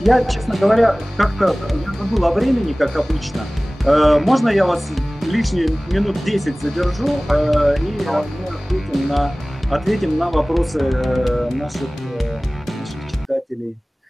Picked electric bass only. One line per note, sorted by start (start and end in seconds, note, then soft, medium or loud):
0.05 0.24 G1 loud
0.29 0.48 G1 medium
0.52 0.71 G2 medium
0.75 0.94 G1 medium
1.00 1.18 G1 medium
1.22 1.41 G2 medium
1.46 1.70 G1 medium
1.70 1.88 C2 medium
1.92 2.11 C2 medium
2.16 2.35 C2 medium
2.40 2.76 C2 medium
2.86 3.04 C2 medium
3.10 3.28 G1 medium
3.34 3.70 C#2 medium
3.80 3.99 D2 medium
4.04 4.22 D2 medium
4.27 4.45 D3 medium
4.50 4.68 D2 medium
4.74 4.92 D2 medium
4.97 5.15 D3 medium
5.21 5.57 D2 medium
5.67 5.85 D2 medium
5.91 6.09 D2 medium
6.13 6.50 D2 loud
6.61 6.79 D2 medium
6.83 7.01 A1 medium
7.07 7.43 F1 loud
7.53 7.72 G1 loud
7.76 7.95 G1 loud
8.01 8.19 G2 medium
8.24 8.42 G1 medium
8.48 8.66 G1 medium
8.70 8.88 G2 medium
8.95 9.12 D2 medium
9.16 9.34 C2 medium
9.40 9.58 C2 loud
9.63 9.81 C2 medium
9.87 10.23 C2 medium
10.33 10.51 C2 medium
10.56 10.74 G1 medium
10.80 11.27 C2 medium
11.27 11.45 D2 loud
11.50 11.68 D2 medium
11.74 11.92 D2 medium
11.97 12.15 C3 medium
12.20 12.38 D2 medium
12.44 12.62 D2 medium
12.67 12.85 A2 medium
12.89 13.08 D2 medium
13.13 13.25 D2 medium